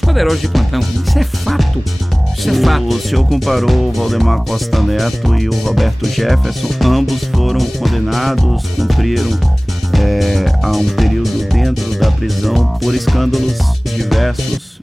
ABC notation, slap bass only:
X:1
M:4/4
L:1/16
Q:"Swing 16ths" 1/4=115
K:Gphr
V:1 name="Slap bass" clef=bass
F,,, z F,, F,, F,,, z F,, F,, F,,, z F,, F,, F,,, z F,, F,, | G,,, z G,, G,, G,,, z G,, G,, G,,, z G,, G,, G,,, z G,, G,, | B,,, z B,, B,, B,,, z B,, B,, B,,, z B,, B,, B,,, z C, C, | C,, z C, C, C,, z C, C, C,,2 C, C, C,, z C, C, |
F,,, z F,, F,, F,,, z F,, F,, F,,, z F,, F,, F,,, z F,, F,, | G,,, z G,, G,, G,,, z G,, G,, G,,, z G,, G,, G,,, z G,, G,, | B,,, z B,, B,, B,,, z B,, B,, B,,, z B,, B,, B,,, z C, C, |]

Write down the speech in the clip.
poderosos de plantão. Isso é fato. Isso é o, fato. O senhor comparou o Valdemar Costa Neto e o Roberto Jefferson. Ambos foram condenados, cumpriram é, há um período dentro da prisão por escândalos diversos,